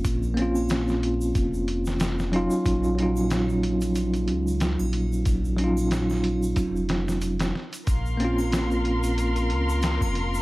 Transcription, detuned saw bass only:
X:1
M:4/4
L:1/16
Q:"Swing 16ths" 1/4=92
K:Ebdor
V:1 name="Detuned saw bass" clef=bass
B,,,8 F,,,6- F,,, z | B,,,8- B,,,2 D,,3 B,,,3 | B,,,8 F,,,2 F,,,4 z2 | B,,,8- B,,,2 D,,3 F,,,3 |]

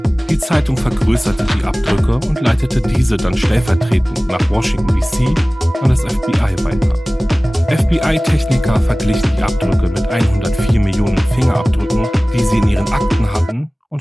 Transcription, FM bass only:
X:1
M:4/4
L:1/16
Q:"Swing 16ths" 1/4=124
K:Clyd
V:1 name="FM bass" clef=bass
E,,, z E,,, z3 E,,, E,,, E,,, z E,,, E,,, z E,,, E,,, D,,, | E,,, z E,,, z3 E,,, E,,, E,,, z E,,, E,,, z2 E,, z | E,,, z E,,, z3 E,,, E,,, E,,, z E,,, E,,, z2 E,, z | E,,, z E,,, z3 E,,, E,,, E,,, z E,,, E,,, z2 E,, z |
E,,, z E,,, z3 E,,, E,,, E,,, z E,,, E,,, z E,,, E,,, D,,, | E,,, z E,,, z3 E,,, E,,, E,,, z E,,, E,,, z2 E,, z | E,,, z E,,, z3 E,,, E,,, E,,, z E,,, E,,, z2 E,, z |]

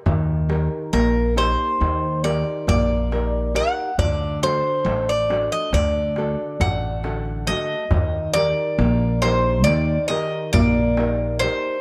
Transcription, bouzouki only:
X:1
M:9/8
L:1/16
Q:3/8=46
K:none
V:1 name="Bouzouki"
z4 _B2 c4 d2 d4 ^f2 | d2 c3 d2 _e d4 ^f4 e2- | _e2 d4 c2 d2 e2 d4 c2 |]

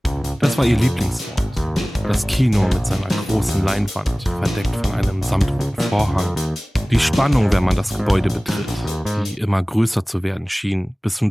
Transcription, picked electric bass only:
X:1
M:7/8
L:1/16
Q:1/4=156
K:Db
V:1 name="Picked electric bass" clef=bass
D,,2 D,, z B,, z D,, D,, F,,2 B,,,2 z2 | A,,, z E,,2 A,,, z A,,, A,, A,,, A,,,2 z A,,, A,, | B,,,2 B,,, z A,, z B,,, B,,, E,,2 A,,,2 z2 | B,,, z F,,2 B,,, z B,,, B,, B,,, B,,,2 z B,,, C,, |
D,,2 D,, z B,, z D,, D,, F,,2 E,,2 z2 | A,,, z E,,2 A,,, z A,,, A,, A,,, A,,,2 z A,,, A,, | B,,,2 B,,, z A,, z B,,, B,,, E,,2 A,,2 z2 |]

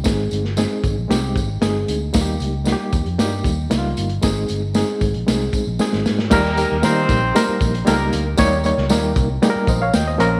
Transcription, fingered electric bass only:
X:1
M:4/4
L:1/16
Q:1/4=115
K:Ebmix
V:1 name="Fingered electric bass" clef=bass
A,,,2 G,,,3 z A,,, B,,, C,,2 A,,,2 G,,,2 =D,,2 | E,,2 D,,3 z E,, F,, G,,2 E,,2 D,,2 G,,,2 | A,,,2 G,,,3 z A,,, B,,, C,,2 z B,,, z A,,, A,,2 | E,,3 E,, E,2 B,,,2 z2 B,,,2 D,,2 =D,,2 |
E,,3 D,, E,,2 C,,2 z2 B,,,2 E,,2 B,,,2 |]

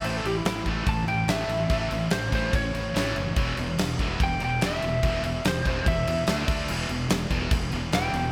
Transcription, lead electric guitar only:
X:1
M:4/4
L:1/16
Q:1/4=145
K:A
V:1 name="Lead electric guitar"
=c A =G E E2 z2 a2 =g2 e4- | e4 =c2 c2 ^c8- | c4 z4 =g2 g2 e4- | e4 =c2 c2 e8- |
e4 z8 =g4 |]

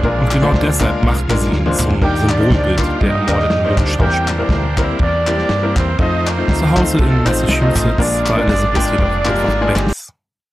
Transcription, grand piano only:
X:1
M:4/4
L:1/16
Q:"Swing" 1/4=120
K:Bbmix
V:1 name="Grand piano"
[A,B,DFB]2 z [A,B,DFc]2 z [A,B,DFB]3 z [A,B,DFB]2 z [A,B,DFc]2 z | [G,B,DEB]2 z [G,B,DEc]2 z [G,B,DEF]3 z [G,B,DEB]2 z [G,B,DEc]2 z | [G,B,C=EB]2 z [G,B,CEB]2 z [G,B,CEB]3 z [G,B,CEG]2 z [G,B,CEB]2 z | [=A,CEFc]2 z [A,CEFc]2 z [A,CEFc]3 z [A,CEFc]2 z [A,CEFe]2 z |
[A,B,DFB]2 z [A,B,DFB]2 z [A,B,DFg]3 z [A,B,DFG]2 z [A,B,DFA]2 z |]
V:2 name="Grand piano" clef=bass
B,,6 z8 z2 | E,6 z8 z2 | =E,6 z8 z2 | z16 |
B,,6 z8 z2 |]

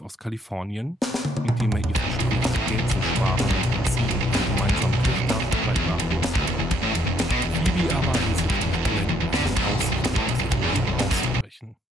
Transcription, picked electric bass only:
X:1
M:4/4
L:1/16
Q:1/4=126
K:Edor
V:1 name="Picked electric bass" clef=bass
z16 | B,,,, B,,,, B,,,, B,,,, B,,,, A,,, B,,,, B,,,, B,,,, E,,, B,,,, B,,,, B,,,, F,,, B,,,, B,,,, | B,,,, B,,,, B,,,, B,,,, B,,,, B,,,, B,,,, D,,, B,,,, B,,,, E,,, B,,,, B,,,, B,,,, A,,, B,,,, | E,,, E,,, E,,, E,,, E,,, D,,, E,,, E,,, E,,, A,,, E,,, E,,, E,,, B,,, E,,, E,,, |
E,,, E,,, E,,, E,,, E,,, E,,, E,,, G,,, E,,, E,,, A,,, E,,, E,,, E,,, D,, E,,, | B,,,, B,,,, B,,,, B,,,, B,,,, A,,, B,,,, B,,,, B,,,, E,,, B,,,, B,,,, B,,,, F,,, B,,,, B,,,, |]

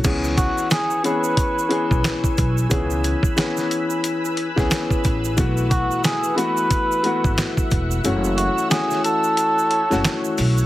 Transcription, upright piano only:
X:1
M:4/4
L:1/16
Q:"Swing 16ths" 1/4=90
K:C#m
V:1 name="Upright piano"
[E,B,CG]6 [E,B,CG]4 [E,B,CG]6 | [E,B,CG]4 [E,B,CG]6 z [E,B,CG]4- [E,B,CG] | [E,A,B,F]6 [E,A,B,F]4 [E,A,B,F]6 | [E,A,CF]4 [E,A,CF]6 z [E,A,CF]4- [E,A,CF] |]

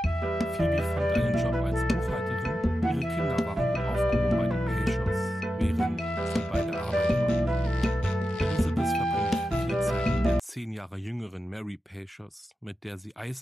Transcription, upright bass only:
X:1
M:4/4
L:1/8
Q:1/4=162
K:Em
V:1 name="Upright bass" clef=bass
E,,3 E,,3 B,,,2- | B,,,3 F,,2 F,, E,,2- | E,,3 B,,,3 B,,,2- | B,,,3 F,,3 E,,2- |
E,,3 E,,3 B,,,2- | B,,,3 F,,2 F,, E,,2- | E,,3 B,,,3 B,,,2 |]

